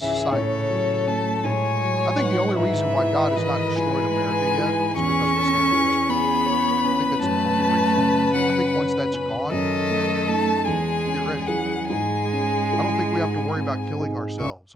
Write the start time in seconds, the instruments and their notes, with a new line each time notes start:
Already playing: grand piano C#2 G#2 C#4 C#5, cello E3, violin G#4 E5
0.32 grand piano A2, cello C#3, violin A4 C#5
0.69 grand piano F#3
1.07 cello A3, grand piano C#4 C#5, violin A5
1.44 grand piano A2, cello G#3, violin C#5 G#5
1.81 grand piano F#3
2.18 cello F#3, grand piano D#4 B4, violin F#5
2.55 grand piano G#2, cello E3, violin B4 E5
2.97 grand piano E4
3.36 cello D#3, grand piano E3, violin D#5
3.75 cello G#3, grand piano E4, violin G#5
4.17 grand piano B4
4.57 grand piano E4
4.95 grand piano E2, cello C#4, violin G#4 C#6
5.35 grand piano C#4, violin A4
5.72 grand piano E3, violin G#4
6.08 cello B3, grand piano C#4, violin G#4 B5
6.46 grand piano C#5, violin C#5
6.83 grand piano C#4, violin B4
7.21 grand piano F#2, cello A3, violin A5
7.59 grand piano C#4
7.97 grand piano C#3
8.34 cello F#3, grand piano C#4, violin F#5
8.74 grand piano C#5
9.14 grand piano C#4
9.50 grand piano F#2, cello D#3, violin A4 D#5
9.91 grand piano A3
10.27 cello A3, grand piano D#4 A4, violin A5
10.64 grand piano E2, cello G#3, violin G#4 G#5
11.07 grand piano C#4
11.47 cello F#3, grand piano E4 G#4, violin F#5
11.87 grand piano G#2, cello G#3, violin G#4 G#5
12.33 grand piano C#4
12.73 grand piano E4 G#4
13.14 grand piano G#2
13.56 grand piano C4
14.00 grand piano D#4 G#4
14.40 grand piano C#2, cello C#3, violin E5 C#6